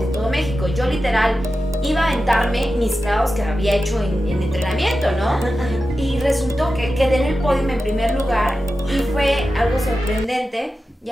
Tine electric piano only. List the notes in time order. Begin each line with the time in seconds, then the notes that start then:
Already playing: B2 B3 C#4 D#4 A#4
0.93 F#3 C#4 F4 G#4 A#4
1.12 F#3 C#4 F4 G#4 A#4
2.11 F#3 C#4 F4 G#4
2.15 A#4
2.71 G#3 D#4 F#4 A#4
2.75 B4
4.11 G#3 D#4 F#4 A#4 B4
4.30 C#3 C#4 D#4 F4
4.34 B4
5.29 C#3 C#4 D#4 F4 B4
5.88 B2 B3 C#4 D#4
5.92 A#4
7.28 F#3 C#4 F4 G#4 A#4
7.47 F#3 C#4 F4 G#4 A#4
8.46 F#3 C#4 F4 G#4 A#4
9.06 G#3 D#4 F#4 A#4 B4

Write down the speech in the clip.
De todo México. Yo literal iba a aventarme mis clavos que había hecho en, entrenamiento, ¿no? Y resultó que quedé en el podio en primer lugar y fue algo sorprendente y